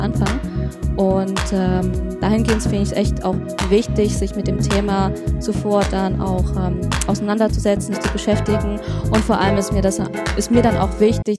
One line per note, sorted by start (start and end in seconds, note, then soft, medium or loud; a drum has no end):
0.00 7.45 B3 medium
0.00 11.23 E4 medium
0.00 3.01 F#4 medium
0.00 7.45 D#5 medium
0.15 0.23 C#2 medium
0.15 low conga medium
0.15 shaker medium
0.27 kick loud
0.27 clap medium
0.27 shaker medium
0.43 high conga medium
0.43 shaker soft
0.55 0.66 C#2 medium
0.71 shaker medium
0.83 0.93 C#2 medium
0.83 kick loud
0.83 shaker medium
0.99 shaker soft
1.11 high conga medium
1.11 low conga medium
1.27 shaker medium
1.38 kick loud
1.38 clap loud
1.38 shaker medium
1.55 shaker soft
1.66 1.77 C#2 medium
1.82 1.90 B1 medium
1.82 high conga medium
1.82 shaker medium
1.94 kick loud
1.94 shaker medium
2.10 shaker soft
2.22 2.32 C#2 medium
2.38 2.45 C#2 medium
2.38 shaker medium
2.49 kick loud
2.49 clap loud
2.49 shaker medium
2.65 high conga medium
2.65 low conga medium
2.65 shaker soft
2.77 2.88 C#2 medium
2.94 shaker medium
3.05 3.15 C#2 medium
3.05 7.46 G#4 medium
3.05 kick loud
3.05 shaker medium
3.21 shaker medium
3.33 high conga medium
3.33 low conga medium
3.49 shaker medium
3.60 kick medium
3.60 clap loud
3.60 shaker medium
3.77 shaker soft
3.89 3.99 C#2 medium
4.04 4.12 B1 medium
4.04 high conga medium
4.04 shaker medium
4.16 kick loud
4.16 shaker medium
4.33 shaker medium
4.44 4.54 C#2 medium
4.59 4.67 C#2 medium
4.59 low conga medium
4.59 shaker medium
4.72 kick loud
4.72 clap medium
4.72 shaker medium
4.88 high conga medium
4.88 shaker soft
4.99 5.10 C#2 medium
5.16 shaker medium
5.27 5.38 C#2 medium
5.27 kick loud
5.27 shaker medium
5.44 shaker medium
5.55 high conga medium
5.55 low conga medium
5.71 shaker medium
5.82 kick loud
5.82 clap medium
5.82 shaker medium
5.98 shaker soft
6.11 6.21 C#2 medium
6.26 6.34 B1 medium
6.26 high conga medium
6.26 shaker medium
6.38 6.73 C#2 medium
6.38 kick loud
6.38 shaker medium
6.53 shaker soft
6.82 6.90 G#1 medium
6.82 shaker medium
6.93 kick loud
6.93 clap medium
6.93 shaker medium
7.09 high conga medium
7.09 low conga medium
7.09 shaker soft
7.37 shaker medium
7.49 7.60 G#1 medium
7.49 9.69 F#4 medium
7.49 11.23 C5 medium
7.49 kick loud
7.49 shaker medium
7.66 shaker soft
7.76 high conga medium
7.76 low conga medium
7.92 8.29 G#3 medium
7.92 8.30 F#4 medium
7.92 8.30 A4 medium
7.92 8.31 C5 medium
7.92 8.31 E5 medium
7.92 shaker medium
8.05 kick medium
8.05 clap medium
8.05 shaker medium
8.21 shaker medium
8.31 8.43 G#1 medium
8.31 8.41 G#3 medium
8.31 8.41 F#4 medium
8.31 8.42 A4 medium
8.31 8.42 C5 medium
8.31 8.43 E5 medium
8.46 8.56 F#1 medium
8.46 9.39 G#3 medium
8.46 9.40 F#4 medium
8.46 9.41 A4 medium
8.46 high conga medium
8.46 shaker medium
8.51 9.42 C5 medium
8.51 9.43 E5 medium
8.60 kick medium
8.60 shaker medium
8.77 shaker soft
8.88 8.98 G#1 medium
9.04 9.12 G#1 medium
9.04 low conga medium
9.04 shaker medium
9.15 kick medium
9.15 clap medium
9.15 shaker medium
9.32 high conga medium
9.32 shaker soft
9.41 9.54 G#1 medium
9.41 10.10 G#3 medium
9.41 10.11 F#4 medium
9.41 10.12 A4 medium
9.46 10.13 C5 medium
9.46 10.14 E5 loud
9.60 shaker medium
9.71 9.82 G#1 medium
9.71 11.23 G#5 medium
9.71 kick loud
9.71 shaker medium
9.87 shaker soft
9.99 high conga medium
9.99 low conga medium
10.14 10.51 G#3 medium
10.14 10.52 F#4 medium
10.14 10.52 A4 medium
10.14 10.52 C5 medium
10.14 10.53 E5 medium
10.14 shaker medium
10.26 kick medium
10.26 clap medium
10.26 shaker medium
10.43 shaker soft
10.53 10.65 G#1 medium
10.53 10.63 G#3 medium
10.53 10.63 F#4 medium
10.53 10.64 A4 medium
10.53 10.64 C5 medium
10.53 10.65 E5 medium
10.67 10.78 F#1 medium
10.67 11.23 G#3 medium
10.67 11.23 F#4 medium
10.67 11.23 A4 medium
10.67 high conga medium
10.67 shaker medium
10.73 11.23 C5 medium
10.73 11.23 E5 medium
10.82 kick loud
10.82 shaker medium
10.99 shaker soft
11.10 11.21 G#1 medium